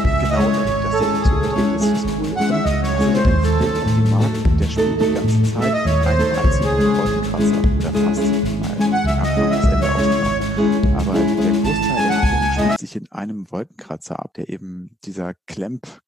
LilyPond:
<<
  \new Staff \with { instrumentName = "Accordion" } { \time 11/8 \key cis \minor \tempo 4 = 103 e''16. dis''32 cis''4 a'8 gis'8 cis''8 r4 fis''16 e''16 dis''16 cis''8 bis'16~ | bis'16 a'4 r2 r8. e''16 dis''16 cis''16 bis'8 cis''16~ | cis''16 gis'4 r2 r8. gis''16 fis''16 e''16 dis''8 e''16~ | e''16 cis''4 r2 r16 a''8 gis''16 fis''16 gis''8 dis''16 e''32 r32 | }
  \new Staff \with { instrumentName = "Nylon-string guitar" } { \time 11/8 \key cis \minor r8 <gis cis' e' gis'>8 r8 <gis cis' e' gis'>8 r8 <gis cis' e' gis'>8 <gis cis' e' gis'>8 r8 <gis cis' e' gis'>8 r8 <gis cis' e' gis'>8 | r8 <a dis' fis' a'>8 r8 <a dis' fis' a'>8 r8 <a dis' fis' a'>8 <a dis' fis' a'>8 r8 <a dis' fis' a'>8 r8 <a dis' fis' a'>8 | r8 <gis cis' e' gis'>8 r8 <gis cis' e' gis'>8 r8 <gis cis' e' gis'>8 <gis cis' e' gis'>8 r8 <gis cis' e' gis'>8 r8 <gis cis' e' gis'>8 | r8 <gis cis' e' gis'>8 r8 <gis cis' e' gis'>8 r8 <gis cis' e' gis'>8 <gis cis' e' gis'>8 r8 <gis cis' e' gis'>8 r8 <gis cis' e' gis'>8 | }
  \new Staff \with { instrumentName = "Fingered electric bass" } { \clef bass \time 11/8 \key cis \minor cis,4 gis,,4 cis,8 r4 gis,,8 r8 cis,4 | dis,4 a,4 dis,8 r4 a,8 r8 dis,4 | cis,4 gis,,4 cis,8 r4 gis,,8 r8 cis,4 | cis,4 gis,,4 cis,8 r4 gis,,8 r8 cis,4 | }
  \new DrumStaff \with { instrumentName = "Drums" } \drummode { \time 11/8 bd16 sn16 sn16 sn16 sn8 sn16 sn16 bd16 sn16 sn8 sn16 sn16 sn16 sn16 sn8 sn16 sn16 sn16 sn16 | bd16 sn16 sn16 sn16 sn16 sn16 sn16 sn16 bd16 sn16 sn8 sn16 sn16 sn16 sn16 sn8 sn16 sn16 sn16 sn16 | bd16 sn16 sn16 sn16 sn16 sn16 sn16 sn16 bd16 sn16 sn8 sn16 sn16 sn16 sn16 sn8 sn16 sn8 sn16 | bd16 sn16 sn16 sn16 sn16 sn8 sn16 bd16 sn16 sn16 sn16 sn16 sn16 sn16 sn16 sn16 sn16 <bd sn>16 sn16 sn16 sn16 | }
>>